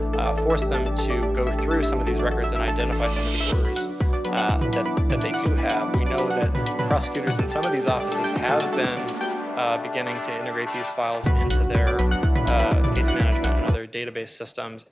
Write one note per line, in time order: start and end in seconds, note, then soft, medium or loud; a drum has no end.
0.00 3.50 A1 medium
0.00 3.49 E3 medium
0.00 3.49 A3 medium
0.00 3.48 D4 medium
0.00 3.49 D4 medium
0.00 3.48 A4 medium
0.00 3.48 E5 medium
0.00 3.48 D6 medium
0.13 0.20 A4 medium
0.13 0.58 A4 medium
0.26 0.30 D5 medium
0.38 0.45 A4 medium
0.50 0.57 E5 loud
0.62 1.97 G4 loud
0.62 0.69 E5 medium
0.74 0.81 A4 loud
0.86 0.97 A5 medium
0.99 1.02 A4 medium
1.10 1.17 D5 medium
1.23 1.27 D5 medium
1.47 1.53 E5 loud
1.59 1.66 A4 medium
1.71 1.81 A5 medium
1.83 1.87 E5 medium
2.07 2.70 F#4 medium
2.07 2.14 A4 medium
2.19 2.23 D5 medium
2.31 2.38 A4 medium
2.44 2.50 E5 loud
2.55 2.62 E5 medium
2.55 reverse cymbal medium
2.68 2.74 A4 loud
2.80 2.90 A5 medium
2.92 2.96 A4 medium
3.04 3.11 D5 medium
3.16 3.20 D5 medium
3.41 3.47 E5 loud
3.52 9.29 D4 medium
3.52 3.97 F#4 loud
3.52 7.35 B4 medium
3.52 3.59 B4 medium
3.52 7.35 F#5 medium
3.52 9.29 D6 medium
3.52 kick loud
3.52 riser medium
3.52 shaker soft
3.65 3.74 B5 medium
3.76 3.92 B1 loud
3.76 3.80 F#5 medium
3.76 open hi-hat loud
3.76 shaker medium
3.89 shaker soft
4.00 4.45 F#4 medium
4.00 4.07 B4 medium
4.00 kick loud
4.00 shaker soft
4.13 4.17 D5 medium
4.13 shaker soft
4.25 4.40 B1 medium
4.25 6.15 F#3 medium
4.25 6.15 B3 medium
4.25 6.15 D4 medium
4.25 4.32 B4 medium
4.25 open hi-hat medium
4.25 shaker medium
4.37 4.44 F#5 loud
4.37 shaker soft
4.49 5.95 E4 loud
4.49 4.56 F#5 medium
4.49 kick loud
4.49 shaker soft
4.61 4.68 B4 loud
4.61 mid tom medium
4.61 shaker soft
4.73 4.89 B1 loud
4.73 4.84 B5 medium
4.73 open hi-hat loud
4.73 shaker medium
4.85 4.89 B4 medium
4.85 shaker soft
4.97 5.04 D5 medium
4.97 kick loud
4.97 shaker soft
5.10 5.14 D5 medium
5.10 mid tom medium
5.10 shaker soft
5.21 5.37 B1 medium
5.21 open hi-hat medium
5.21 shaker medium
5.34 5.40 F#5 loud
5.34 shaker soft
5.45 5.53 B4 medium
5.45 kick loud
5.45 shaker soft
5.58 5.68 B5 medium
5.70 5.86 B1 loud
5.70 5.74 F#5 medium
5.70 open hi-hat loud
5.70 shaker medium
5.82 shaker soft
5.94 6.57 F#4 medium
5.94 6.01 B4 medium
5.94 kick loud
5.94 shaker soft
6.06 6.10 D5 medium
6.06 shaker soft
6.18 6.34 B1 medium
6.18 6.76 F#3 medium
6.18 6.76 B3 medium
6.18 6.76 D4 loud
6.18 6.25 B4 medium
6.18 open hi-hat medium
6.18 shaker medium
6.30 6.37 F#5 loud
6.30 shaker soft
6.42 6.49 F#5 medium
6.42 kick loud
6.42 shaker soft
6.55 6.61 B4 loud
6.55 mid tom medium
6.55 shaker soft
6.66 6.82 B1 loud
6.66 6.77 B5 medium
6.66 open hi-hat loud
6.66 shaker medium
6.79 7.02 F#3 loud
6.79 7.02 B3 medium
6.79 7.02 D4 loud
6.79 6.83 B4 medium
6.79 mid tom medium
6.79 shaker soft
6.91 6.98 D5 medium
6.91 kick loud
6.91 shaker soft
7.03 7.07 D5 medium
7.03 shaker soft
7.15 7.31 B1 medium
7.15 open hi-hat loud
7.15 shaker medium
7.27 7.34 F#5 loud
7.27 mid tom medium
7.27 shaker soft
7.39 7.84 G4 loud
7.39 9.31 A4 medium
7.39 7.46 A4 medium
7.39 9.31 A5 medium
7.39 kick loud
7.39 shaker soft
7.52 7.61 A5 medium
7.63 7.79 G1 loud
7.63 7.67 G5 medium
7.63 open hi-hat loud
7.63 shaker medium
7.76 shaker soft
7.87 8.32 G4 medium
7.87 7.94 A4 medium
7.87 kick loud
7.87 shaker soft
8.00 8.04 D5 medium
8.00 shaker soft
8.12 8.27 G1 medium
8.12 10.02 G3 medium
8.12 10.02 A3 medium
8.12 10.02 D4 medium
8.12 8.19 A4 medium
8.12 open hi-hat loud
8.12 shaker medium
8.24 8.31 G5 loud
8.24 shaker soft
8.36 9.33 F#4 loud
8.36 8.43 G5 medium
8.36 kick loud
8.36 shaker soft
8.48 8.55 A4 loud
8.48 mid tom medium
8.48 shaker soft
8.60 8.76 G1 loud
8.60 8.71 A5 medium
8.60 open hi-hat loud
8.60 shaker medium
8.73 8.77 A4 medium
8.73 shaker soft
8.84 8.91 D5 medium
8.84 kick loud
8.84 shaker soft
8.97 9.01 D5 medium
8.97 mid tom medium
8.97 shaker soft
9.08 9.24 G1 medium
9.08 open hi-hat medium
9.08 shaker medium
9.21 9.27 G5 loud
9.21 shaker soft
10.05 10.63 G3 medium
10.05 10.63 A3 medium
10.05 10.63 D4 loud
10.66 10.89 G3 loud
10.66 10.89 A3 medium
10.66 10.89 D4 loud
11.02 high tom medium
11.15 mid tom medium
11.26 13.78 D4 medium
11.26 11.71 F#4 loud
11.26 11.33 B4 medium
11.26 13.78 B4 medium
11.26 13.18 F#5 medium
11.26 11.33 B5 medium
11.26 13.78 D6 medium
11.26 kick loud
11.26 impact medium
11.26 shaker soft
11.39 11.49 B5 medium
11.50 11.66 B1 loud
11.50 11.55 F#5 medium
11.50 11.55 F#6 medium
11.50 open hi-hat loud
11.50 shaker medium
11.63 shaker soft
11.74 12.19 F#4 medium
11.74 11.82 B4 medium
11.74 11.82 B5 medium
11.74 kick loud
11.74 shaker soft
11.87 11.91 D5 medium
11.87 11.91 D6 soft
11.87 shaker soft
11.99 12.15 B1 medium
11.99 13.78 F#3 medium
11.99 13.78 B3 medium
11.99 13.78 D4 loud
11.99 12.06 B4 medium
11.99 12.06 B5 medium
11.99 open hi-hat medium
11.99 shaker medium
12.11 12.18 F#5 loud
12.11 12.18 F#6 medium
12.11 shaker soft
12.23 13.70 E4 loud
12.23 12.30 F#5 medium
12.23 12.30 F#6 medium
12.23 kick loud
12.23 shaker soft
12.35 12.42 B4 loud
12.35 12.42 B5 medium
12.35 mid tom medium
12.35 shaker soft
12.47 12.63 B1 loud
12.47 12.58 B5 medium
12.47 open hi-hat loud
12.47 shaker medium
12.60 12.64 B4 medium
12.60 12.64 B5 medium
12.60 shaker soft
12.71 12.78 D5 medium
12.71 12.78 D6 medium
12.71 kick loud
12.71 shaker soft
12.84 12.88 D5 medium
12.84 12.88 D6 medium
12.84 mid tom medium
12.84 shaker soft
12.96 13.11 B1 medium
12.96 open hi-hat medium
12.96 shaker medium
13.08 13.15 F#5 loud
13.08 13.15 F#6 medium
13.08 shaker soft
13.20 13.27 B4 medium
13.20 13.78 E5 medium
13.20 13.27 B5 medium
13.20 kick loud
13.20 shaker soft
13.32 13.42 B5 medium
13.44 13.60 B1 loud
13.44 13.48 F#5 medium
13.44 13.48 F#6 medium
13.44 open hi-hat loud
13.44 shaker medium
13.56 shaker soft
13.68 13.78 F#4 loud
13.68 13.75 B4 medium
13.68 13.75 B5 medium
13.68 kick loud
13.68 shaker soft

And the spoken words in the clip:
uh, force them to go through some of these records and identify some of the orders uh, that that they do have. We know that prosecutors in some of these offices have been uh, beginning to integrate these files into their uh, case management and other database systems.